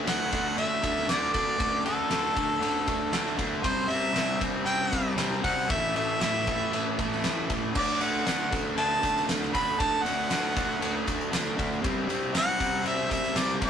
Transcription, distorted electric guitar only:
0.06 0.31 D3 loud
0.06 0.31 A3 loud
0.06 0.32 D4 loud
0.31 0.55 D3 medium
0.31 0.56 A3 medium
0.31 0.56 D4 medium
0.57 0.81 D3 loud
0.57 0.82 A3 loud
0.57 0.83 D4 loud
0.82 1.06 D3 medium
0.82 1.07 A3 loud
0.82 1.08 D4 loud
1.07 1.32 D3 medium
1.07 1.33 A3 medium
1.07 1.34 D4 medium
1.33 1.58 D3 medium
1.33 1.58 A3 loud
1.33 1.59 D4 medium
1.59 1.83 D3 loud
1.59 1.85 A3 loud
1.59 1.85 D4 loud
1.84 2.08 D3 medium
1.84 2.09 A3 medium
1.84 2.10 D4 medium
2.09 2.33 D3 loud
2.09 2.34 A3 loud
2.09 2.35 D4 loud
2.35 2.59 D3 medium
2.35 2.60 A3 medium
2.35 2.62 D4 loud
2.61 2.86 D3 loud
2.61 2.87 A3 loud
2.61 2.87 D4 loud
2.87 3.11 D3 medium
2.87 3.11 A3 medium
2.87 3.12 D4 loud
3.12 3.36 D3 loud
3.12 3.37 A3 loud
3.12 3.38 D4 medium
3.37 3.62 D3 loud
3.37 3.63 A3 loud
3.37 3.63 D4 loud
3.63 3.86 C3 medium
3.63 3.87 G3 loud
3.63 3.88 C4 loud
3.87 4.11 C3 medium
3.87 4.12 G3 medium
3.87 4.13 C4 medium
4.12 4.37 C3 medium
4.12 4.38 G3 loud
4.12 4.39 C4 loud
4.38 4.63 C3 medium
4.38 4.64 G3 medium
4.38 4.65 C4 loud
4.64 4.90 C3 loud
4.64 4.91 G3 loud
4.64 4.91 C4 loud
4.91 5.15 C3 medium
4.91 5.16 G3 loud
4.91 5.17 C4 loud
5.16 5.41 C3 medium
5.16 5.42 G3 medium
5.16 5.43 C4 loud
5.42 5.68 C3 loud
5.42 5.68 G3 loud
5.42 5.69 C4 loud
5.68 5.93 A2 medium
5.68 5.94 E3 loud
5.68 5.96 A3 loud
5.94 6.19 A2 medium
5.94 6.20 E3 medium
5.94 6.22 A3 medium
6.21 6.46 A2 loud
6.21 6.47 E3 loud
6.21 6.49 A3 loud
6.48 6.72 A2 medium
6.48 6.72 E3 medium
6.48 6.74 A3 loud
6.73 6.97 A2 medium
6.73 6.98 E3 loud
6.73 6.99 A3 loud
6.98 7.23 A2 loud
6.98 7.24 E3 medium
6.98 7.26 A3 loud
7.24 7.49 A2 medium
7.24 7.49 E3 loud
7.24 7.51 A3 loud
7.50 7.74 A2 medium
7.50 7.74 E3 loud
7.50 7.75 A3 loud
7.74 7.99 D3 loud
7.74 8.00 A3 loud
7.74 8.01 D4 loud
7.99 8.24 D3 medium
7.99 8.26 A3 medium
7.99 8.26 D4 medium
8.24 8.50 D3 medium
8.24 8.51 A3 loud
8.24 8.52 D4 loud
8.50 8.75 D3 medium
8.50 8.77 A3 medium
8.50 8.77 D4 medium
8.76 9.01 D3 loud
8.76 9.02 A3 loud
8.76 9.02 D4 loud
9.02 9.26 D3 loud
9.02 9.27 A3 loud
9.02 9.27 D4 loud
9.27 9.51 D3 loud
9.27 9.52 A3 loud
9.27 9.53 D4 loud
9.52 9.77 D3 loud
9.52 9.78 A3 medium
9.52 9.79 D4 loud
9.78 10.04 D3 loud
9.78 10.04 A3 loud
9.78 10.05 D4 loud
10.05 10.28 D3 medium
10.05 10.29 A3 loud
10.05 10.30 D4 loud
10.29 10.53 D3 loud
10.29 10.55 A3 loud
10.29 10.55 D4 loud
10.54 10.79 D3 medium
10.54 10.80 A3 medium
10.54 10.81 D4 loud
10.80 11.04 D3 loud
10.80 11.05 A3 loud
10.80 11.06 D4 loud
11.06 11.30 D3 loud
11.06 11.31 A3 medium
11.06 11.32 D4 loud
11.32 11.55 D3 medium
11.32 11.56 A3 loud
11.32 11.57 D4 loud
11.57 11.81 D3 loud
11.57 11.82 A3 loud
11.57 11.82 D4 loud
11.82 12.07 C3 loud
11.82 12.07 G3 loud
11.82 12.09 C4 loud
12.08 12.32 C3 medium
12.08 12.33 G3 loud
12.08 12.33 C4 medium
12.33 12.57 C3 loud
12.33 12.58 G3 loud
12.33 12.59 C4 loud
12.58 12.82 C3 medium
12.58 12.83 G3 medium
12.58 12.84 C4 loud
12.83 13.08 C3 loud
12.83 13.09 G3 loud
12.83 13.10 C4 loud
13.09 13.35 C3 medium
13.09 13.36 G3 loud
13.09 13.36 C4 loud
13.36 13.60 C3 medium
13.36 13.61 G3 loud
13.36 13.62 C4 loud
13.61 13.69 C3 medium
13.61 13.69 G3 loud
13.61 13.69 C4 loud

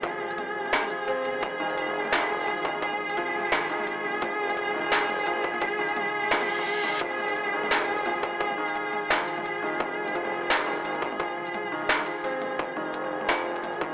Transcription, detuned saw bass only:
0.00 0.37 G#1 loud
0.38 0.72 C2 medium
1.25 1.42 G1 loud
1.43 2.46 F1 loud
2.47 3.16 G#1 loud
3.17 3.51 C2 loud
3.52 4.03 G#1 loud
4.05 4.21 F1 loud
4.22 5.25 F1 loud
5.27 5.95 G#1 loud
5.96 6.30 C2 loud
6.32 6.65 F1 medium
6.66 7.00 F1 loud
7.01 8.05 F1 loud
8.06 8.74 G#1 loud
8.75 9.09 C2 loud
9.10 9.61 G#1 loud
9.62 9.79 F1 loud
9.80 10.84 F1 loud
10.85 11.34 G#1 loud
11.34 11.53 G1 loud
11.54 11.88 C2 loud
12.42 12.58 G1 loud
12.59 13.63 F1 loud
13.64 13.93 G#1 loud

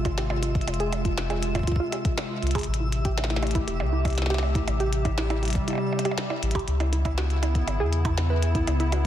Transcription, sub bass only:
0.00 0.62 G#1 medium
0.68 1.62 F1 loud
2.42 2.61 C2 medium
2.68 3.62 A1 loud
3.67 3.81 E1 loud
3.80 4.62 C2 medium
4.67 5.62 A1 loud
6.43 6.61 A1 medium
6.68 7.62 C#2 loud
7.68 7.82 G#1 loud
7.80 8.62 E2 medium
8.67 9.07 C#2 loud

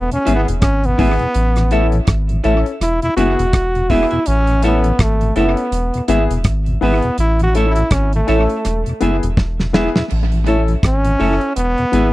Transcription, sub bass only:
0.27 0.46 G#1 medium
0.49 0.61 E1 medium
0.63 0.95 G#1 medium
0.99 1.18 G#1 medium
1.35 2.00 A1 loud
2.08 2.41 G#1 medium
2.45 2.64 A1 medium
2.81 3.00 E1 loud
3.17 3.36 F#1 medium
3.39 3.52 E1 medium
3.54 4.05 E1 loud
4.27 4.92 A1 loud
4.99 5.32 G#1 loud
5.36 5.55 F#1 loud
5.72 5.91 E1 loud
6.08 6.28 G#1 medium
6.30 6.44 E1 medium
6.45 6.78 G#1 medium
6.82 7.01 G#1 medium
7.18 7.83 A1 loud
7.91 8.24 G#1 medium
8.28 8.47 A1 medium
8.65 8.84 E1 loud
9.02 9.20 F#1 medium
9.23 9.36 E1 loud
9.37 9.89 E1 medium
10.12 10.76 A1 loud
10.84 11.16 G#1 medium
11.20 11.39 F#1 medium
11.57 11.75 E1 loud
11.93 12.12 G#1 medium

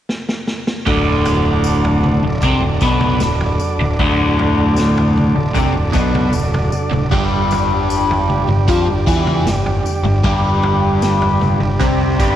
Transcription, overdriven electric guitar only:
0.86 2.22 D2 medium
0.86 2.22 D3 loud
2.24 2.43 D2 medium
2.43 2.61 C3 medium
2.43 2.62 C4 loud
2.63 2.82 D2 medium
2.82 3.20 B2 medium
2.82 3.20 B3 loud
3.23 3.53 D2 medium
3.81 3.98 D2 medium
3.99 5.34 D2 loud
3.99 5.35 D3 loud
5.36 5.54 D2 medium
5.54 5.73 C3 medium
5.54 5.74 C4 loud
5.75 5.93 D2 medium
5.93 6.32 B2 medium
5.93 6.32 B3 loud
6.33 6.64 D2 medium
6.91 7.11 D2 medium
7.11 8.47 G2 medium
7.11 8.47 G3 medium
8.49 8.68 G2 medium
8.68 8.86 F3 medium
8.68 8.87 F4 loud
8.88 9.07 G2 medium
9.07 9.45 E3 loud
9.07 9.45 E4 loud
9.47 9.78 G2 medium
10.05 10.23 G2 medium
10.24 11.59 G2 loud
10.24 11.59 G3 loud
11.61 11.79 G2 medium
11.80 12.18 C3 loud
11.80 12.18 C4 loud
12.19 12.35 G2 medium
12.19 12.35 G3 medium

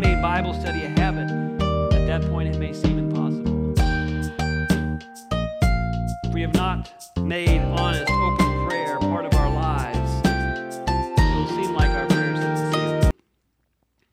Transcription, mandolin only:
0.04 0.66 F5 medium
0.66 0.96 G5 medium
0.97 1.61 G5 medium
1.60 1.91 D5 medium
1.91 3.41 D#5 medium
3.79 4.38 G5 medium
4.39 5.34 G5 medium
5.31 5.63 D#5 medium
5.62 7.12 F5 medium
7.77 8.07 G5 medium
8.07 8.38 C6 medium
8.39 8.70 C6 loud
8.70 9.32 A#5 medium
9.33 10.21 A5 medium
10.25 10.87 G5 loud
10.88 11.18 A5 medium
11.18 11.81 A#5 loud
11.81 12.09 G5 medium
12.11 12.74 G5 loud
12.73 13.11 D#5 medium

